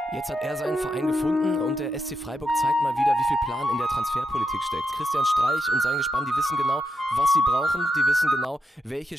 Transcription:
flute
Already playing: F5
0.28 D#5
0.65 F#4
1.01 D#4
2.45 A#5
2.96 G#5
3.13 A#5
3.46 C6
3.62 C#6
3.80 D#6
4.31 C#6
4.47 C6
4.99 C#6
5.14 D#6
5.47 F6
5.63 F#6
5.79 F6
6.13 C#6
6.29 D#6
6.45 C#6
6.97 C6
7.12 C#6
7.45 D#6
7.62 F6
7.78 F#6
7.84 F6
7.91 F#6
8.26 D#6

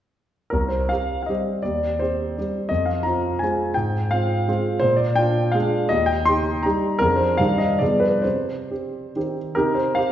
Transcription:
grand piano
0.50 C2 A#4
0.68 C5
0.89 C4 G4 F5
1.23 D#5 F5
1.29 G3 C4 G4
1.62 D#2 D5
1.99 C4 G4 C5
2.38 G3 C4 G4
2.69 F2 D#5
2.86 F5
3.03 C4 F4 A#5
3.39 G#3 C4 F4 G#5
3.74 G#2 G5
4.11 C4 F4 F5
4.48 G#3 C4 F4
4.80 A#2 C5
4.97 D5
5.15 D4 F4 G5
5.52 G#3 D4 F4 F5
5.89 D#2 D#5
6.06 G5
6.25 D#4 G4 C6
6.63 G3 D#4 G4 A#5
6.99 F2 F3 D4 G#4 A#4
7.16 C5
7.37 G2 D#3 C4 G4 F5
7.58 D#5
7.79 G2 F3 B3 G#4 D5
8.00 B4
8.22 C3 C5
8.71 C4 G4
9.16 D#3 C4 G4
9.55 C3 D#4 G4 A#4
9.75 C5
9.95 C4 G4 C5 F5

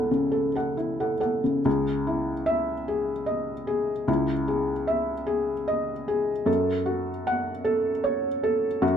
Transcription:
felt piano
Already playing: C#2 C#3 E4 A4 F#5
0.11 C#3
0.32 A4
0.55 A4 F#5
0.77 E4
1.00 A4 F#5
1.20 A4 F#5
1.44 C#3
1.65 C#2 G#4
2.07 E4
2.46 E5
2.88 G#4
3.26 D#5
3.67 G#4
4.08 C#2 E4
4.48 G#4
4.87 E5
5.27 G#4
5.68 D#5
6.08 G#4
6.46 F#2 A4
6.86 F#4
7.27 F#5
7.65 A4
8.04 C#5
8.43 A4
8.82 F#2 F#4

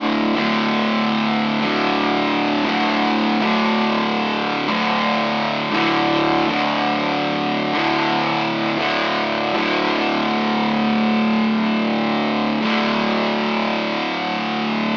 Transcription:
distorted electric guitar
Already playing: D2 A2 D3
0.35 D2 A2 D3
1.61 D2 A2 D3
2.65 D2 A2 D3
3.42 D2 A2 D3
4.68 D2 A2 D3
5.71 D2 A2 D3
6.48 D2 A2 D3
7.74 A2 D3
7.78 D2
8.77 D2 A2 D3
9.54 D2 A2
9.58 D3
12.62 D2 A2 D3

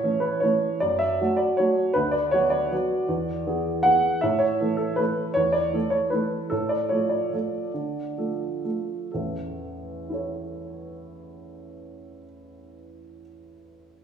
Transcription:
upright piano
Already playing: A2 C#5
0.03 E3 A3 C#4
0.20 B4
0.40 E3 A3 C#4 C#5
0.80 F#2 D5
0.99 E5
1.21 F#3 A3 F#4
1.37 D5
1.57 F#3 A3 F#4 C#5
1.94 D2 B4
2.11 D5
2.31 F#3 B3 F#4 C#5
2.50 D5
2.72 F#3 B3 F#4
3.08 E2
3.47 E3 B3 G#4
3.83 E3 B3 G#4 F#5
4.21 A2 E5
4.39 C#5
4.61 E3 A3 A4
4.77 A4
4.96 E3 A3 A4 B4
5.34 E2 C#5
5.52 D5
5.73 E3 A3 A4
5.90 C#5
6.10 E3 A3 A4 B4
6.50 A2 A4
6.69 D5
6.89 F3 A3 A4 C#5
7.09 D5
7.33 F3 A3 A4
7.74 D3
8.18 F3 A3 A4
8.64 F3 A3 A4
9.12 A1 E2 A4
10.10 E4 A4
10.14 C#5

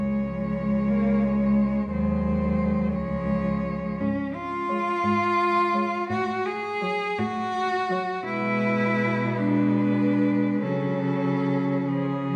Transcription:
cello
Already playing: C#2 G#3 C#5
0.21 F3
0.89 A#3
1.23 G#3
1.91 D#2 F#3 G#3 C5
2.95 C#2 F3 G#3 C#5
4.00 G#2 C#4
4.35 F4
4.69 G#3 C#5
5.04 G#2
5.74 G#3 C#5
6.09 A2 F#4
6.46 G#4
6.81 F#3 C#5
7.18 A2 F#4
7.89 F#3 C#5
8.25 B2 G#3 E4 B4
9.38 G#3 D4 B4
10.62 C#3 F#3 C#4 A4
11.88 C#3 F3 G#4
12.29 F#3

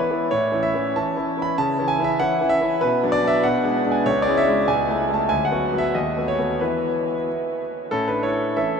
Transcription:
grand piano
0.00 B4
0.11 E3 B3 E4
0.31 A2 C#5
0.52 E3 C#4 E4
0.63 E5
0.74 E3 C#4 E4
0.96 E3 C#4 E4 A5
1.17 E3 C#4 E4
1.37 E3 C#4 E4
1.42 B5
1.58 C#3 A5
1.79 E3 C#4 E4
1.88 G#5
1.99 E3 C#4 E4
2.04 E5
2.20 E3 C#4 E4 F#5
2.41 E3 C#4 E4
2.49 E5
2.61 E3 C#4 E4
2.81 B2 B4
3.03 F#3 D4
3.12 D5
3.23 F#3 D4
3.28 E5
3.44 B2 F#5
3.64 G#3 D4
3.86 G#3 D4
3.91 G#5
4.06 C#2 C#5
4.22 D5
4.28 G#3 C#4 E4
4.37 E5
4.48 G#3 C#4 E4
4.68 C#2 G#5
4.88 A3 E4
5.10 A3 E4
5.14 A5
5.29 D2 G#5
5.45 F#5
5.51 F#3 B3 F#4
5.73 F#3 B3 F#4
5.78 E5
5.95 D#2 D#5
6.17 A3 B3 F#4
6.28 C#5
6.39 A3 B3 F#4
6.61 E3 B3 E4 B4
7.91 A2 C#4 A4
8.08 D4 B4
8.23 E4 C#5
8.57 E3 A3 C#4 A4 E5

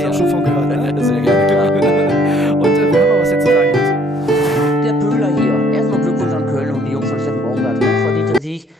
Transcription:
steel-string acoustic guitar
Already playing: G2 D3 F4 G4
0.19 F4
0.46 D3
1.00 B3
1.26 G2 G4
1.82 F4 A4
2.09 D3 G4
2.64 A4
2.92 D3 B4
3.46 F4 B4
3.74 D3 G4
4.28 A4
4.55 D3
5.11 C4
5.37 A3
5.92 C4
6.20 A2
6.75 C4
7.01 A3
7.57 C4
7.81 A2 G4
8.34 G4

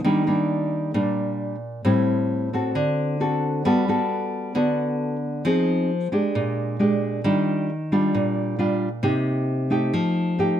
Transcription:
nylon-string guitar
0.04 D#3 G3 A#3 D4
0.27 G3 A#3 D4
0.94 A#2 G3 A#3 D4
1.85 A2 G3 C4 E4
2.53 C4 F#4 A4
2.75 D3
3.20 C4 F#4 A4
3.65 G3 B3 F#4 A4
3.88 B3 F#4 A4
4.55 D3 B3 F#4 A4
5.45 F3 C4 D#4 G#4
6.12 G#3 D4 G4
6.35 A#2
6.79 G#3 D4 G4
7.24 D#3 G3 D4 F4
7.92 G3 D4 F4
8.14 A#2
8.59 G3 D4 F4
9.03 C3 A#3 D#4 G4
9.70 A3 D#4 G4
9.94 F3
10.39 A3 D#4 G4

